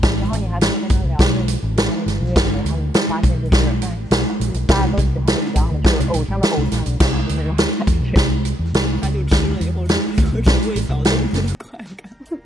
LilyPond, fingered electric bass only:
\new Staff \with { instrumentName = "Fingered electric bass" } { \clef bass \time 4/4 \key c \lydian \tempo 4 = 104 a,,8 a,,8. r16 g,,16 c,16 b,,8. a,,8 r16 g,,16 b,,16 | r8 d,8 r8 b,,4 a,,8 b,,16 r16 bes,,16 b,,16 | c,8 c,8. r16 a,,16 d,16 r16 c,16 b,,16 a,,16 r16 c,16 bes,,16 b,,16 | c,8 d,8. r16 e,16 b,,16 c,8. e,16 c,8 cis,8 |
d,8 e,8. r16 d,16 b,,8 r16 a,,16 c,8. fis,,8 | }